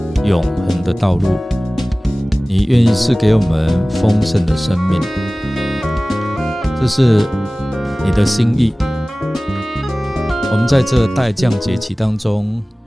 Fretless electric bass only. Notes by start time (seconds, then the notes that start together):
Already playing: D#2
0.16 C#2
0.43 muted fretless electric bass stroke
0.57 F#2
0.85 A#2
0.98 muted fretless electric bass stroke
1.11 G#1
1.51 B1
1.79 B1
2.05 C#2
2.32 C#2
2.58 muted fretless electric bass stroke
2.73 F#2
3.00 A#2
3.13 muted fretless electric bass stroke
3.27 G#1
3.67 B1
3.94 F#2
4.21 E2
4.48 D#2
4.89 D#3
5.02 muted fretless electric bass stroke
5.16 G2
5.43 C#2
5.83 D#2
6.10 G#2
6.37 D#2
6.65 D#2
7.06 D#3
7.19 muted fretless electric bass stroke
7.32 G2
7.59 C#2
7.99 D#2
8.26 G#2
8.53 D#2
8.80 D#2
9.22 D#3
9.35 muted fretless electric bass stroke
9.48 G2
9.75 C#2
10.15 D#2
10.43 G#2
10.70 F2
10.96 F#2
11.38 F#3
11.51 muted fretless electric bass stroke
11.65 A#2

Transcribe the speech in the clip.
永恒的道路，你愿意赐给我们丰盛的生命，这是。你的心意，我们在这待降节期当中